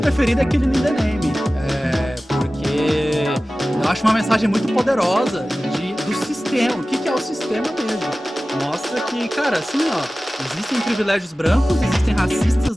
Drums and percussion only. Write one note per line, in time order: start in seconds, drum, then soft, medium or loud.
0.03 kick loud
0.03 snare medium
0.03 closed hi-hat medium
0.27 kick medium
0.27 open hi-hat loud
0.51 kick loud
0.51 closed hi-hat medium
0.64 closed hi-hat soft
0.74 snare medium
0.74 open hi-hat loud
0.87 closed hi-hat soft
0.98 kick loud
0.98 snare medium
0.98 closed hi-hat medium
1.11 closed hi-hat soft
1.22 open hi-hat loud
1.35 snare medium
1.35 closed hi-hat medium
1.46 kick loud
1.46 closed hi-hat medium
1.69 snare medium
1.69 open hi-hat loud
1.93 kick loud
1.93 snare medium
1.93 closed hi-hat medium
2.17 open hi-hat loud
2.30 snare medium
2.41 kick loud
2.41 closed hi-hat medium
2.54 closed hi-hat soft
2.65 kick medium
2.65 snare medium
2.65 open hi-hat loud
2.78 closed hi-hat soft
2.89 kick loud
2.89 snare medium
2.89 closed hi-hat medium
3.01 closed hi-hat soft
3.12 open hi-hat loud
3.25 closed hi-hat soft
3.36 kick loud
3.36 closed hi-hat medium
3.60 snare medium
3.60 open hi-hat loud
3.73 closed hi-hat soft
3.84 kick loud
3.84 snare medium
3.84 closed hi-hat medium
4.08 kick medium
4.08 snare medium
4.08 open hi-hat loud
4.31 kick loud
4.31 snare medium
4.31 closed hi-hat medium
4.44 closed hi-hat soft
4.55 snare medium
4.55 open hi-hat loud
4.68 closed hi-hat medium
4.79 kick loud
4.79 snare medium
4.79 closed hi-hat medium
4.92 closed hi-hat soft
5.03 snare medium
5.03 open hi-hat loud
5.16 closed hi-hat medium
5.27 kick loud
5.27 snare medium
5.27 closed hi-hat medium
5.51 snare medium
5.51 open hi-hat loud
5.75 kick loud
5.75 snare medium
5.75 closed hi-hat medium
5.98 snare medium
5.98 open hi-hat loud
6.22 kick loud
6.22 snare medium
6.22 closed hi-hat medium
6.35 closed hi-hat soft
6.46 kick medium
6.46 snare medium
6.46 open hi-hat loud
6.59 closed hi-hat medium
6.70 kick loud
6.70 snare medium
6.70 closed hi-hat medium
6.83 closed hi-hat soft
6.94 snare medium
6.94 open hi-hat loud
7.07 closed hi-hat medium
7.18 kick loud
7.18 snare medium
7.18 closed hi-hat medium
7.41 snare medium
7.41 open hi-hat loud
7.65 kick loud
7.65 snare medium
7.65 closed hi-hat medium
7.78 snare medium
7.89 kick medium
7.89 snare loud
7.89 open hi-hat loud
8.02 snare medium
8.13 kick loud
8.13 snare loud
8.13 closed hi-hat medium
8.26 snare medium
8.26 closed hi-hat soft
8.37 snare medium
8.37 open hi-hat loud
8.49 snare medium
8.49 closed hi-hat medium
8.60 kick loud
8.60 snare medium
8.60 closed hi-hat medium
8.73 snare medium
8.73 closed hi-hat soft
8.84 snare loud
8.84 open hi-hat loud
8.97 snare medium
8.97 closed hi-hat medium
9.08 kick loud
9.08 snare loud
9.08 closed hi-hat medium
9.21 snare medium
9.32 snare loud
9.32 open hi-hat loud
9.45 snare medium
9.55 kick loud
9.55 snare loud
9.55 closed hi-hat medium
9.62 snare medium
9.68 snare medium
9.74 snare medium
9.80 snare loud
9.80 open hi-hat loud
9.86 snare medium
9.93 snare medium
9.93 closed hi-hat soft
9.98 snare medium
10.03 kick loud
10.03 snare loud
10.03 closed hi-hat medium
10.10 snare medium
10.17 snare medium
10.17 closed hi-hat soft
10.22 snare medium
10.27 kick medium
10.27 snare loud
10.27 open hi-hat loud
10.34 snare loud
10.40 snare medium
10.40 closed hi-hat medium
10.45 snare medium
10.51 kick loud
10.51 snare loud
10.51 closed hi-hat medium
10.57 snare medium
10.64 snare medium
10.64 closed hi-hat soft
10.69 snare medium
10.75 snare loud
10.75 open hi-hat loud
10.81 snare loud
10.88 snare loud
10.88 closed hi-hat medium
10.93 snare loud
11.46 kick loud
11.46 closed hi-hat medium
11.46 crash loud
11.46 tambourine medium
11.60 tambourine soft
11.70 kick medium
11.70 open hi-hat loud
11.70 tambourine medium
11.70 high conga medium
11.83 tambourine soft
11.94 kick loud
11.94 clap loud
11.94 closed hi-hat medium
11.94 tambourine medium
12.07 closed hi-hat soft
12.07 tambourine soft
12.07 high conga medium
12.07 low conga medium
12.18 open hi-hat loud
12.18 tambourine loud
12.30 closed hi-hat medium
12.30 tambourine soft
12.41 kick loud
12.41 closed hi-hat medium
12.41 tambourine medium
12.54 closed hi-hat soft
12.54 tambourine soft
12.54 high conga medium
12.65 clap soft
12.65 open hi-hat loud
12.65 tambourine medium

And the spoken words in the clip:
preferida é Killing in Name, é, porque eu acho uma mensagem muito poderosa de, do sistema, o que, que é o sistema mesmo. Mostra que, cara, assim, ó, existem privilégios brancos, existem racistas